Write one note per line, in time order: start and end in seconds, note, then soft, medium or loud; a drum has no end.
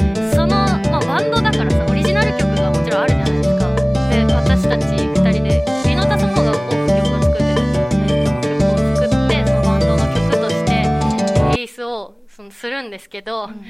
0.00 0.14 G3 medium
0.15 0.32 A3 medium
0.15 open hi-hat soft
0.15 shaker soft
0.32 0.74 D2 medium
0.32 0.49 D5 medium
0.32 11.34 D5 medium
0.32 11.35 D6 medium
0.32 kick loud
0.32 open hi-hat soft
0.32 shaker soft
0.49 0.66 B3 medium
0.49 open hi-hat soft
0.67 0.83 G3 medium
0.67 shaker medium
0.84 0.95 D2 medium
0.84 1.00 B2 medium
0.84 1.01 D5 medium
0.84 open hi-hat soft
0.84 shaker soft
1.01 1.18 E3 medium
1.01 cross-stick medium
1.01 open hi-hat medium
1.01 shaker soft
1.18 1.35 D3 medium
1.18 1.35 D5 medium
1.18 shaker soft
1.36 1.77 D2 medium
1.36 1.52 B2 medium
1.36 shaker medium
1.53 1.69 D3 medium
1.53 open hi-hat soft
1.53 claves medium
1.53 shaker soft
1.70 1.86 E3 medium
1.70 1.87 D5 medium
1.70 kick loud
1.70 open hi-hat medium
1.70 shaker soft
1.87 2.29 D2 medium
1.87 2.04 G3 medium
2.05 2.21 D5 medium
2.05 cross-stick medium
2.05 claves medium
2.05 shaker medium
2.22 2.38 B3 medium
2.22 open hi-hat soft
2.22 shaker soft
2.39 2.81 D2 medium
2.39 2.56 G3 medium
2.39 open hi-hat medium
2.39 shaker soft
2.56 2.72 B2 medium
2.56 2.73 D5 medium
2.56 open hi-hat soft
2.56 claves medium
2.74 2.90 E3 medium
2.74 shaker medium
2.90 3.08 D3 medium
2.90 3.07 D5 medium
2.90 open hi-hat soft
2.90 shaker soft
3.08 3.50 D2 medium
3.08 3.24 C3 medium
3.08 kick loud
3.08 open hi-hat medium
3.08 shaker soft
3.25 3.41 D3 loud
3.25 open hi-hat soft
3.43 3.59 F#3 medium
3.43 3.59 D5 medium
3.43 shaker medium
3.60 4.12 C2 medium
3.60 3.76 A3 medium
3.60 open hi-hat soft
3.60 shaker soft
3.77 3.94 D5 medium
3.77 cross-stick medium
3.77 open hi-hat medium
3.77 shaker soft
3.95 4.11 C4 medium
3.95 shaker soft
4.12 4.53 D2 medium
4.12 4.28 A3 medium
4.12 shaker medium
4.28 4.44 C3 medium
4.28 4.45 D5 medium
4.28 kick medium
4.28 open hi-hat soft
4.28 claves medium
4.28 shaker soft
4.46 4.63 F#3 medium
4.46 kick loud
4.46 open hi-hat medium
4.46 shaker soft
4.63 5.05 D2 medium
4.63 4.80 D3 medium
4.63 4.80 D5 medium
4.72 cross-stick medium
4.81 4.96 C3 medium
4.81 shaker medium
4.98 5.14 D3 medium
4.98 open hi-hat soft
4.98 shaker soft
5.15 5.57 D2 medium
5.15 5.31 F#3 medium
5.15 5.32 D5 medium
5.15 open hi-hat medium
5.15 shaker soft
5.33 5.49 A3 medium
5.33 open hi-hat soft
5.49 5.66 D5 medium
5.49 kick loud
5.49 shaker medium
5.67 5.83 C4 loud
5.67 open hi-hat soft
5.67 shaker soft
5.70 open hi-hat soft
5.72 open hi-hat soft
5.75 open hi-hat soft
5.77 open hi-hat soft
5.79 open hi-hat soft
5.82 6.26 D2 medium
5.82 6.01 B3 medium
5.82 kick loud
5.82 open hi-hat soft
5.84 open hi-hat medium
5.84 shaker soft
6.01 6.17 B2 medium
6.01 6.18 D5 medium
6.01 open hi-hat soft
6.19 6.35 G3 medium
6.19 shaker medium
6.36 6.47 D2 medium
6.36 6.52 D3 medium
6.36 6.52 D5 medium
6.36 open hi-hat soft
6.36 shaker soft
6.53 6.69 B2 medium
6.53 cross-stick medium
6.53 open hi-hat medium
6.53 shaker soft
6.71 6.86 D3 medium
6.71 shaker soft
6.87 7.29 D2 medium
6.87 7.03 G3 medium
6.87 7.04 D5 medium
6.87 shaker medium
7.05 7.21 B3 medium
7.05 open hi-hat soft
7.05 claves medium
7.05 shaker soft
7.22 7.39 D5 medium
7.22 kick loud
7.22 open hi-hat medium
7.22 shaker soft
7.39 7.81 D2 medium
7.39 7.56 D4 medium
7.57 7.74 B3 medium
7.57 cross-stick medium
7.57 claves medium
7.57 shaker medium
7.74 7.90 B2 medium
7.74 7.91 D5 medium
7.74 open hi-hat soft
7.74 shaker soft
7.91 8.32 D2 medium
7.91 8.07 G3 medium
7.91 open hi-hat medium
7.91 shaker soft
8.08 8.25 D3 medium
8.08 8.25 D5 medium
8.08 open hi-hat soft
8.08 claves medium
8.12 claves soft
8.17 claves soft
8.21 claves soft
8.26 8.41 B2 medium
8.26 shaker medium
8.43 8.58 D3 loud
8.43 open hi-hat soft
8.43 shaker soft
8.59 9.01 D2 medium
8.59 8.75 G3 medium
8.59 8.77 D5 medium
8.59 open hi-hat medium
8.77 8.94 A3 medium
8.77 open hi-hat soft
8.77 shaker soft
8.95 9.11 D5 medium
8.95 shaker medium
9.12 9.63 C2 medium
9.12 9.28 C4 loud
9.12 open hi-hat soft
9.12 shaker soft
9.29 9.46 A3 medium
9.29 cross-stick medium
9.29 open hi-hat medium
9.29 shaker soft
9.46 9.62 C3 medium
9.46 9.63 D5 medium
9.46 open hi-hat soft
9.46 shaker soft
9.63 10.05 D2 medium
9.63 9.80 G3 medium
9.63 shaker medium
9.80 9.97 E3 medium
9.80 9.97 D5 medium
9.80 open hi-hat soft
9.80 claves medium
9.80 shaker soft
9.98 10.14 C3 medium
9.98 open hi-hat medium
9.98 shaker soft
10.15 10.26 A1 medium
10.15 10.31 E3 medium
10.15 open hi-hat soft
10.15 claves medium
10.32 10.48 A3 medium
10.32 10.49 D5 medium
10.32 cross-stick medium
10.32 shaker medium
10.49 10.65 E3 loud
10.49 open hi-hat soft
10.49 claves medium
10.49 shaker soft
10.67 11.09 D2 medium
10.67 10.77 G3 loud
10.67 10.83 F#5 medium
10.67 open hi-hat medium
10.67 shaker soft
10.84 10.99 A3 medium
10.84 11.01 F#5 medium
10.84 open hi-hat soft
11.01 11.17 C4 medium
11.01 11.18 A5 medium
11.01 closed hi-hat medium
11.11 closed hi-hat medium
11.18 11.34 G3 medium
11.18 11.34 D5 medium
11.18 closed hi-hat medium
11.28 closed hi-hat medium
11.35 11.56 D2 medium
11.35 11.51 B2 medium
11.35 11.56 D3 medium
11.35 11.56 D4 medium
11.35 11.56 F#4 medium
11.35 11.56 G4 medium
11.35 11.56 D5 medium
11.35 11.52 D5 medium
11.35 11.56 D6 medium
11.35 kick loud
11.35 open hi-hat medium
11.35 shaker soft
11.53 11.56 D3 loud